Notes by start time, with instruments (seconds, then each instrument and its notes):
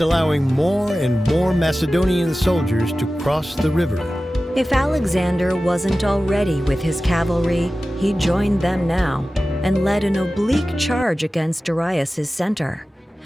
Already playing: clean electric guitar A4
0.09 fingered electric bass G2, tonewheel organ G3 B3 F4 A4, clean electric guitar G3 B3 F4 A4, tine electric piano B3 D4 F4 A4, kick, ride
0.49 tine electric piano B3 D4 F4 G4, ride
0.87 tine electric piano B3 D4 F4 B4, clean electric guitar D5, ride
1.25 fingered electric bass D2, tine electric piano B3 D4 F4 G4, clean electric guitar F4 A4, snare, ride
1.29 clean electric guitar B3
1.50 clean electric guitar D5
1.64 tine electric piano B3 D4 F4 A4, clean electric guitar A4, ride
1.88 clean electric guitar G#4
2.02 tine electric piano B3 D4 F4 B4, kick, ride
2.06 clean electric guitar G4
2.27 clean electric guitar F4
2.41 fingered electric bass F2, clean electric guitar G3 B3 F4 A4, tine electric piano B3 D4 F4 A4, kick, ride
2.46 clean electric guitar D4
2.79 tine electric piano B3 D4 F4 G4, clean electric guitar B3 F4 A4, ride
3.18 tine electric piano B3 D4 F4 A4, ride
3.22 snare
3.55 fingered electric bass E2, tine electric piano B3 D4 F4 B4, clean electric guitar A4 D5, ride
3.60 clean electric guitar B3 F4, snare
3.94 clean electric guitar G3 B3, tine electric piano B3 D4 F4 B4, ride
3.99 clean electric guitar F4 A4 B4
4.33 tine electric piano B3 D4 F4 A4, kick, ride
4.70 fingered electric bass D2, tine electric piano C4 E4 F#4 A4, kick, ride
4.74 clean electric guitar D3 F#3 C4 E4, tonewheel organ E3 C4 D4 F#4
5.10 tine electric piano C4 E4 F#4 A4, ride
5.17 clean electric guitar A4
5.48 tine electric piano C4 E4 F#4 A4, ride
5.55 clean electric guitar A4
5.86 fingered electric bass C2, tine electric piano C4 E4 F#4 A4, ride
5.91 clean electric guitar F#3 C4 E4 A4, snare
6.25 tine electric piano C4 E4 F#4 A4, clean electric guitar F#4, ride
6.64 tine electric piano C4 E4 F#4 B4, kick, ride
7.03 fingered electric bass A1, clean electric guitar D3 F#3 C4 E4, tine electric piano C4 E4 F#4 A4, kick, ride
7.43 clean electric guitar F#3 C4 E4, tine electric piano C4 E4 F#4 A4, ride
7.82 tine electric piano C4 E4 F#4 C5, ride
8.19 fingered electric bass C2, tine electric piano C4 E4 F#4 A4, clean electric guitar E4, ride
8.24 clean electric guitar F#3 C4, snare
8.58 clean electric guitar D3 F#3, tine electric piano C4 E4 F#4 A4, ride
8.63 clean electric guitar C4 E4
8.96 tine electric piano C4 E4 F#4 A4, kick, ride
9.34 fingered electric bass D2, clean electric guitar D3 F#3 D5, tonewheel organ E3 C4 D4 F#4, tine electric piano C4 E4 F#4 A4, kick, ride
9.39 clean electric guitar C4 E4
9.73 tine electric piano C4 E4 F#4 A4, clean electric guitar C5, ride
9.94 clean electric guitar A4
10.14 tine electric piano C4 E4 F#4 A4, clean electric guitar C5, ride
10.33 clean electric guitar A4
10.51 fingered electric bass E2, clean electric guitar F#3 C4 E4 F4, tine electric piano C4 E4 F#4 A4, ride
10.55 snare
10.73 clean electric guitar D4
10.90 tine electric piano C4 E4 F#4 B4, clean electric guitar D4, ride